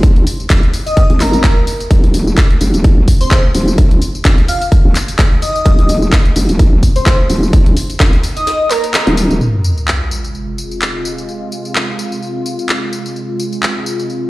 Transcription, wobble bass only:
0.03 F1
0.50 D#1
1.10 G#1
1.91 D#1
2.61 F#1
2.74 D#1
3.55 D#1
3.78 D#1
4.25 C#2
4.85 D#1
5.66 D#1
6.36 F#1
6.49 D#1
7.30 D#1
7.53 D#1
8.00 C#2
9.07 D#1
9.30 D#1

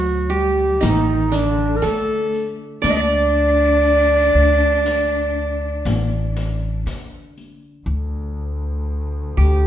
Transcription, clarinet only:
Already playing: F#4
0.35 G4
0.85 D#4
1.37 D4
1.77 A#4
1.86 A4
2.84 D5
2.91 D#5
3.01 D5
9.38 G4

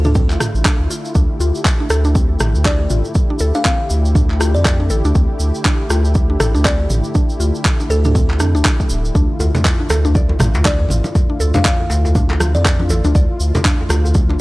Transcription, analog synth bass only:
Already playing: D2
0.55 A1
0.80 D2
1.15 D2
1.40 D2
1.90 D2
2.40 A1
2.55 D2
2.90 A1
3.41 D2
3.91 D2
4.55 F2
4.90 A1
5.05 D2
5.15 D2
5.40 D2
5.90 D2
6.40 A1
6.55 D2
6.90 A1
7.40 D2
7.90 D2
8.40 F2
8.54 D2
8.90 D1
9.15 D2
9.40 D2
9.90 D2
10.40 A1
10.55 D2
10.90 A1
11.40 D2
11.90 D2
12.55 F2
12.90 A1
13.05 D2
13.15 D2
13.40 D2
13.90 D2

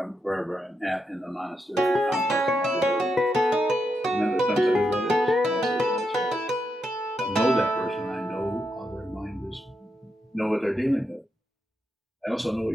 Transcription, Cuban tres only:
1.77 C#4
2.12 A4
2.30 C#4
2.64 E4
2.82 C#4
3.00 F#4
3.35 B3
3.52 D#4
3.70 B4
4.04 F#4
4.39 B4
4.56 B3
4.92 G#4
5.10 B3
5.45 E4
5.63 B3
5.80 A4
6.14 B3
6.32 E4
6.49 B4
6.84 A4
7.19 B4
7.36 A3 E4 A4

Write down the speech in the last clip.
I'm, wherever I'm at in the monastery complex in one of the buildings. And then it depends on who that is. I might say, yeah, that's all right. I know that person, I know how their mind is, know what they're dealing with. I also know what